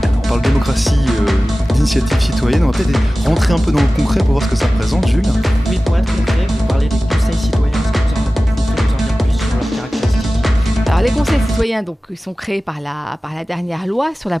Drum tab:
CC |----------------|----------------|----------------|----------------|
HH |xxoxxxoxx-oxx-ox|xxoxxxoxx-oxx-ox|xxoxxxoxx-oxx-ox|xxoxxxoxx-oxx-ox|
CP |----x-----x-x---|----x-----x-x---|----x-----x-x---|----x-----x-x---|
SD |----------------|----------------|----------------|----------------|
BD |o---o---o---o---|o---o---o---o---|o---o---o---o---|o---o---o---o---|

CC |----------------|----------------|x---------------|
HH |xxoxxxoxx-oxx-ox|xxoxxxoxxxox----|x-oxxxoxxxoxx-ox|
CP |----x-----x-x---|----x-----x-----|----x-------x---|
SD |----------------|------------oo-o|----------------|
BD |o---o---o---o---|o---o---o-------|o---o---o---o---|